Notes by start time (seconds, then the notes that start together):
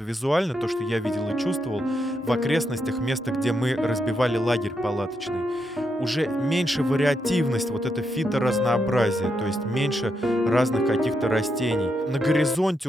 0.54 F4
1.05 D#4
1.29 C#4
1.79 C4
2.27 A#3
2.78 C4
3.28 C#4
3.78 D#4
4.28 F4
4.77 F#4
5.27 F4
5.77 D#4
6.26 C#4
6.75 C4
7.25 A#3
8.25 G#3
8.50 C5
8.73 G3
8.98 A#4
9.24 G#3 G#4
9.74 G4
10.23 A#3 F4
10.48 C4
10.73 C#4 G4
10.99 D#4
11.22 G#4
11.71 A#4
12.21 E4 C5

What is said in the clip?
визуально то, что я видел и чувствовал в окрестностях места, где мы разбивали лагерь палаточный, уже меньше вариативность, вот это фиторазнообразие, то есть меньше разных каких-то растений. На горизонте